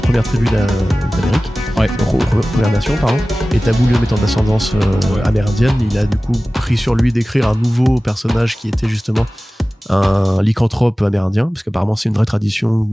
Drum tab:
RD |--x---x---x---x-|--x---x---x---x-|----------------|----------------|
HH |xxoxxxoxxxoxxxox|xxoxxxoxxxoxxxox|xxoxxxoxxxoxxxox|xxoxxxoxxxoxxxox|
CP |----x-------x---|-x--x-------x---|----x-------x---|----x-------x---|
SD |-r-r--r-r--r-r--|r-r--r-r--r-r--r|----------------|----------------|
BD |o---o---o---o---|o---o-----------|o---o---o---o---|o---o---o---o---|

RD |----------------|----------------|
HH |xxoxxxoxxxoxxxox|xxoxxxoxxxoxxxox|
CP |----x-------x---|-x--x-------x---|
SD |----------------|----------------|
BD |o---o---o---o---|o---o---o---o---|